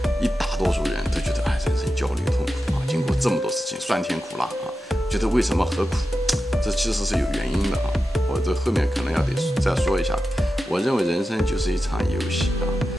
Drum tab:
HH |x-----x-----x-----o-----x-----x-x-x-x-----------|x-----x-----x--x--x-----x-----x-----x-----x-----|x-----x-----x-x-x-x-----x-----x-----x-----------|x-----x-----x--x--x-----x-----x-----x-----x-----|
SD |------------------------o--------o--------------|------------------------o-----------------------|------------------------o-----------------------|------------------------o-----------------------|
BD |o-----------------o-----------o-----------o-----|o-----------------o-----------o-----------o-----|------------------------------------------------|o-----------------o-----------o-----------o-----|

HH |x-----x-----x-----o-----x-----x-x-x-x-----------|x-----x-----x--x--x-----x-----x-----x-----x-----|x-----x-----x-x-x-x-----x-----x-----x-----------|------------------------------------------------|
SD |------------------------o--------o--------------|------------------------o-----------------------|---r--------------------o-----------------------|------------------------o-----------------------|
BD |o-----------------o-----------o-----------o-----|o-----------------o-----------o-----------o-----|o-----------------o-----------------------------|o-----------------o-----------o-----------o-----|